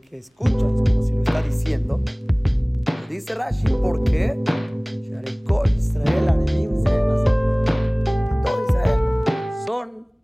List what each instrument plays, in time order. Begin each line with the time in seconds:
0.42 reed electric piano A2 A3
0.46 fingered electric bass A1, reed electric piano C4, kick, closed hi-hat
0.51 reed electric piano G4 B4
0.86 kick, closed hi-hat
1.26 snare, clap, closed hi-hat
1.66 closed hi-hat
1.90 fingered electric bass C2
2.07 closed hi-hat
2.29 kick
2.45 fingered electric bass B1, kick, closed hi-hat
2.86 snare, clap, closed hi-hat
3.27 closed hi-hat
3.50 fingered electric bass G1
3.61 reed electric piano A2 A3
3.66 fingered electric bass A1, reed electric piano C4, kick, closed hi-hat
3.71 reed electric piano G4 B4
4.06 fingered electric bass B1, kick, closed hi-hat
4.46 snare, clap, closed hi-hat
4.86 closed hi-hat
5.26 closed hi-hat
5.49 muted fingered electric bass stroke, kick
5.65 fingered electric bass A1, kick, closed hi-hat
6.04 fingered electric bass D2, reed electric piano D3 A3 E4, closed hi-hat
6.08 reed electric piano F#4 C5, snare, clap
6.29 kick
6.47 closed hi-hat
6.70 fingered electric bass G1
6.79 reed electric piano A2 A3
6.85 fingered electric bass A1, reed electric piano C4 G4, upright piano D5, kick, closed hi-hat
6.91 reed electric piano A4
7.26 upright piano C5, kick, closed hi-hat
7.66 snare, clap, closed hi-hat
8.06 upright piano G4, closed hi-hat
8.31 fingered electric bass C2
8.46 upright piano B4, closed hi-hat
8.69 kick
8.85 fingered electric bass B1, upright piano A4, kick, closed hi-hat
9.26 upright piano G4, snare, clap, closed hi-hat